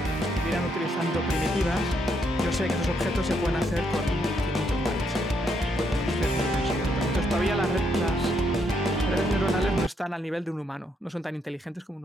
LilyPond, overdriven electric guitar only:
\new Staff \with { instrumentName = "Overdriven electric guitar" } { \time 4/4 \key c \minor \tempo 4 = 195 r2 r8 <f f'>4. | <g g'>8. <ees' ees''>16 <f f'>4 <ees' ees''>4 <c' c''>4 | <c' c''>8 <c' c''>8 <bes bes'>4 <c' c''>8 <f f'>4 r8 | <g g'>8. <ees' ees''>16 <f f'>8 <ees' ees''>8 <d' d''>4 <c' c''>8 <bes bes'>8 |
<d' d''>4 <d' d''>8 <ees' ees''>8 <f f'>8 <d' d''>4 <f f'>8 | <g g'>8 <g g'>4 r8 <bes bes'>4 <aes aes'>4 | <g g'>4 <aes aes'>8 <g g'>8 <f f'>8 <f f'>4. | <g g'>8. <ees' ees''>4~ <ees' ees''>16 <f f'>8 <f f'>8 <g g'>4 | }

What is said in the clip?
estuvieran utilizando primitivas, yo sé que esos objetos se pueden hacer con 500 bytes, porque los estoy haciendo yo en Shader Entonces todavía las redes neuronales no están al nivel de un humano, no son tan inteligentes como un